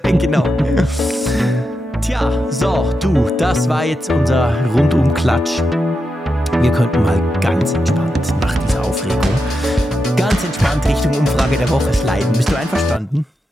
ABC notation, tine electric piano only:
X:1
M:4/4
L:1/16
Q:1/4=111
K:Bdor
V:1 name="Tine electric piano"
[B,DAc]2 z [B,DAc]3 z [B,DAc]4- [B,DAc] z4 | [B,DAc]2 z [B,DAc]3 z [B,DAc]4- [B,DAc] z2 [B,EGd]2- | [B,EGd]2 z [B,EGd]3 z [B,EGd]4- [B,EGd] z4 | [B,EGd]2 z [B,EGB]3 z [B,EGc]4- [B,EGc] z4 |
[B,DAc]2 z [B,DAc]3 z [B,DAc]4- [B,DAc] z4 | [B,DAe]2 z [B,DAc]3 z [B,DABc]4- [B,DABc] z2 [B,EGd]2 |]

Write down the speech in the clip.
genau. Tja, so, du, das war jetzt unser Rundumklatsch. Wir könnten mal ganz entspannt nach dieser Aufregung, ganz entspannt Richtung Umfrage der Woche sliden. Bist du einverstanden?